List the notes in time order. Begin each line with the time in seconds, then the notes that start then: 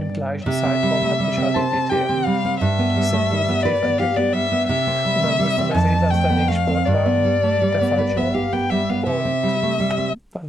Already playing: G2 G3 B3
0.45 C3 E5
0.65 C4
0.83 G3
1.01 A3
1.20 G3
1.37 C4
1.54 C5 A5
1.74 C4
1.90 G4 G5
2.09 C4
2.25 G3 F5
2.45 C4
2.60 G2 E5
2.79 B3
2.96 G3
3.13 A3
3.31 G3
3.48 B3
3.63 B4 D5
3.83 B3
3.98 G4 F5
4.16 B3 D5
4.33 G3 E5
4.52 B3
4.67 C3 E5
4.87 C4
5.05 G3
5.22 A3
5.39 G3
5.58 C4
5.74 F2 A5
5.94 C4
6.10 A3 G5
6.30 B3
6.48 A3 F5
6.67 C4
6.86 G2 D5
7.06 B3
7.25 G3
7.43 A3
7.62 G3
7.81 B3
7.98 B4
8.17 B3 E5
8.34 G4 F5
8.53 B3 G5
8.70 G3 E5
8.89 B3 F5
9.06 C3 E5
9.25 C4
9.43 G3
9.62 A3
9.80 G3
9.98 C4